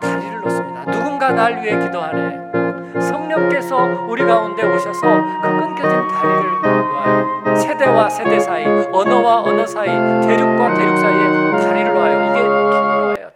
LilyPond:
<<
  \new Staff \with { instrumentName = "Flute" } { \time 4/4 \key des \major \tempo 4 = 73 bes''4 aes''8 ges''8 f''4 r8 aes''8 | bes''4 c'''4 bes''4 des'''4 | c'''4 bes''8 aes''8 f''4 r4 | a''4 c'''4 bes''4 des'''4 | }
  \new Staff \with { instrumentName = "Oboe" } { \time 4/4 \key des \major f'8 f'8 f'8 f'8 f'8 f'8 f'8 f'8 | bes'8 bes'8 bes'8 bes'8 ees''8 ees''8 ees''8 ees''8 | ees''8 ees''8 ees''8 ees''8 des''8 des''8 des''8 des''8 | f''8 ees''8 ges''4 f''2 | }
  \new Staff \with { instrumentName = "Clarinet" } { \time 4/4 \key des \major des'8 des'8 des'8 des'8 des'8 des'8 des'8 des'8 | f'8 f'8 f'8 f'8 ees'8 ees'8 ees'8 ees'8 | ees'8 ees'8 ees'8 ees'8 f'8 f'8 f'8 f'8 | f'4 ees'8 ees'8 f'4 aes'4 | }
  \new Staff \with { instrumentName = "French horn" } { \clef bass \time 4/4 \key des \major f8 f8 f8 f8 f8 f8 f8 f8 | f8 f8 f8 f8 ges8 ges8 ges8 ges8 | aes8 aes8 aes8 aes8 aes8 aes8 aes8 aes8 | a4 ges4 aes8 aes4. | }
  \new Staff \with { instrumentName = "Bassoon" } { \clef bass \time 4/4 \key des \major bes,8 bes,8 bes,8 bes,8 bes,8 bes,8 bes,8 bes,8 | des8 des8 des8 des8 ees8 ees8 ees8 ees8 | c8 c8 c8 c8 des8 des8 des8 des8 | c4 ees4 des2 | }
>>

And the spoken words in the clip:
다리를 놓습니다. 누군가 날 위해 기도하네. 성령께서 우리 가운데 오셔서 그 끊겨진 다리를 놓아요. 세대와 세대 사이, 언어와 언어 사이, 대륙과 대륙 사이에 다리를 놔요. 이게 통로예요,